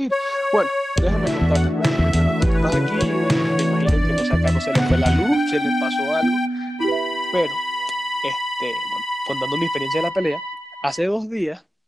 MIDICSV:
0, 0, Header, 1, 6, 480
1, 0, Start_track
1, 0, Tempo, 581395
1, 808, Time_signature, 5, 3, 24, 8
1, 9100, End_track
2, 0, Start_track
2, 0, Title_t, "Accordion"
2, 0, Program_c, 0, 21
2, 94, Note_on_c, 0, 73, 82
2, 798, Note_on_c, 0, 74, 79
2, 831, Note_off_c, 0, 73, 0
2, 1031, Note_on_c, 0, 76, 76
2, 1049, Note_off_c, 0, 74, 0
2, 1265, Note_on_c, 0, 78, 76
2, 1286, Note_off_c, 0, 76, 0
2, 1378, Note_off_c, 0, 78, 0
2, 1499, Note_on_c, 0, 76, 88
2, 1986, Note_on_c, 0, 71, 80
2, 2006, Note_off_c, 0, 76, 0
2, 2048, Note_on_c, 0, 73, 66
2, 2056, Note_off_c, 0, 71, 0
2, 2098, Note_on_c, 0, 71, 81
2, 2114, Note_off_c, 0, 73, 0
2, 2462, Note_on_c, 0, 73, 90
2, 2484, Note_off_c, 0, 71, 0
2, 3160, Note_off_c, 0, 73, 0
2, 3183, Note_on_c, 0, 74, 98
2, 3667, Note_on_c, 0, 76, 83
2, 3688, Note_off_c, 0, 74, 0
2, 3907, Note_on_c, 0, 78, 96
2, 3923, Note_off_c, 0, 76, 0
2, 4388, Note_on_c, 0, 79, 94
2, 4411, Note_off_c, 0, 78, 0
2, 5325, Note_off_c, 0, 79, 0
2, 5613, Note_on_c, 0, 83, 81
2, 8327, Note_off_c, 0, 83, 0
2, 9100, End_track
3, 0, Start_track
3, 0, Title_t, "Marimba"
3, 0, Program_c, 1, 12
3, 807, Note_on_c, 1, 67, 79
3, 1007, Note_off_c, 1, 67, 0
3, 1044, Note_on_c, 1, 64, 66
3, 1444, Note_off_c, 1, 64, 0
3, 1525, Note_on_c, 1, 64, 82
3, 1924, Note_off_c, 1, 64, 0
3, 2004, Note_on_c, 1, 67, 75
3, 2204, Note_off_c, 1, 67, 0
3, 2250, Note_on_c, 1, 64, 65
3, 2647, Note_off_c, 1, 64, 0
3, 2735, Note_on_c, 1, 64, 80
3, 3130, Note_off_c, 1, 64, 0
3, 3217, Note_on_c, 1, 62, 79
3, 3412, Note_off_c, 1, 62, 0
3, 3465, Note_on_c, 1, 59, 66
3, 3856, Note_off_c, 1, 59, 0
3, 3934, Note_on_c, 1, 59, 77
3, 4330, Note_off_c, 1, 59, 0
3, 4413, Note_on_c, 1, 62, 82
3, 4609, Note_off_c, 1, 62, 0
3, 4660, Note_on_c, 1, 59, 63
3, 5054, Note_off_c, 1, 59, 0
3, 5138, Note_on_c, 1, 59, 79
3, 5533, Note_off_c, 1, 59, 0
3, 5616, Note_on_c, 1, 64, 63
3, 5649, Note_on_c, 1, 67, 63
3, 5680, Note_on_c, 1, 71, 64
3, 5710, Note_on_c, 1, 76, 65
3, 8329, Note_off_c, 1, 64, 0
3, 8363, Note_off_c, 1, 67, 0
3, 8394, Note_off_c, 1, 71, 0
3, 8424, Note_off_c, 1, 76, 0
3, 9100, End_track
4, 0, Start_track
4, 0, Title_t, "Analog synth pad"
4, 0, Program_c, 2, 89
4, 793, Note_on_c, 2, 52, 63
4, 799, Note_on_c, 2, 57, 61
4, 803, Note_on_c, 2, 62, 57
4, 803, Note_on_c, 2, 66, 64
4, 3164, Note_off_c, 2, 52, 0
4, 3167, Note_off_c, 2, 57, 0
4, 3169, Note_off_c, 2, 62, 0
4, 3169, Note_off_c, 2, 66, 0
4, 9100, End_track
5, 0, Start_track
5, 0, Title_t, "Fretless electric bass"
5, 0, Program_c, 3, 35
5, 807, Note_on_c, 3, 40, 98
5, 904, Note_off_c, 3, 40, 0
5, 927, Note_on_c, 3, 52, 69
5, 1024, Note_off_c, 3, 52, 0
5, 1164, Note_on_c, 3, 40, 75
5, 1359, Note_off_c, 3, 40, 0
5, 1640, Note_on_c, 3, 40, 86
5, 1739, Note_off_c, 3, 40, 0
5, 1765, Note_on_c, 3, 40, 76
5, 1862, Note_off_c, 3, 40, 0
5, 2001, Note_on_c, 3, 52, 93
5, 2196, Note_off_c, 3, 52, 0
5, 2252, Note_on_c, 3, 49, 79
5, 2346, Note_off_c, 3, 49, 0
5, 2492, Note_on_c, 3, 52, 88
5, 3205, Note_on_c, 3, 40, 94
5, 3217, Note_off_c, 3, 52, 0
5, 3302, Note_off_c, 3, 40, 0
5, 3328, Note_on_c, 3, 52, 75
5, 3424, Note_off_c, 3, 52, 0
5, 3571, Note_on_c, 3, 40, 89
5, 3762, Note_off_c, 3, 40, 0
5, 4045, Note_on_c, 3, 40, 89
5, 4142, Note_off_c, 3, 40, 0
5, 4169, Note_on_c, 3, 40, 76
5, 4264, Note_off_c, 3, 40, 0
5, 9100, End_track
6, 0, Start_track
6, 0, Title_t, "Drums"
6, 805, Note_on_c, 9, 42, 67
6, 807, Note_on_c, 9, 36, 87
6, 888, Note_off_c, 9, 42, 0
6, 890, Note_off_c, 9, 36, 0
6, 1048, Note_on_c, 9, 38, 31
6, 1048, Note_on_c, 9, 42, 53
6, 1130, Note_off_c, 9, 38, 0
6, 1130, Note_off_c, 9, 42, 0
6, 1283, Note_on_c, 9, 42, 59
6, 1366, Note_off_c, 9, 42, 0
6, 1523, Note_on_c, 9, 38, 104
6, 1523, Note_on_c, 9, 42, 73
6, 1606, Note_off_c, 9, 38, 0
6, 1606, Note_off_c, 9, 42, 0
6, 1762, Note_on_c, 9, 42, 65
6, 1845, Note_off_c, 9, 42, 0
6, 2000, Note_on_c, 9, 42, 73
6, 2003, Note_on_c, 9, 36, 97
6, 2082, Note_off_c, 9, 42, 0
6, 2086, Note_off_c, 9, 36, 0
6, 2247, Note_on_c, 9, 42, 54
6, 2330, Note_off_c, 9, 42, 0
6, 2483, Note_on_c, 9, 42, 57
6, 2565, Note_off_c, 9, 42, 0
6, 2724, Note_on_c, 9, 38, 96
6, 2724, Note_on_c, 9, 42, 78
6, 2806, Note_off_c, 9, 38, 0
6, 2806, Note_off_c, 9, 42, 0
6, 2964, Note_on_c, 9, 42, 63
6, 3047, Note_off_c, 9, 42, 0
6, 3207, Note_on_c, 9, 36, 98
6, 3209, Note_on_c, 9, 42, 73
6, 3289, Note_off_c, 9, 36, 0
6, 3291, Note_off_c, 9, 42, 0
6, 3450, Note_on_c, 9, 42, 51
6, 3532, Note_off_c, 9, 42, 0
6, 3695, Note_on_c, 9, 42, 55
6, 3777, Note_off_c, 9, 42, 0
6, 3924, Note_on_c, 9, 38, 104
6, 3924, Note_on_c, 9, 42, 68
6, 4007, Note_off_c, 9, 38, 0
6, 4007, Note_off_c, 9, 42, 0
6, 4177, Note_on_c, 9, 38, 33
6, 4177, Note_on_c, 9, 42, 60
6, 4260, Note_off_c, 9, 38, 0
6, 4260, Note_off_c, 9, 42, 0
6, 9100, End_track
0, 0, End_of_file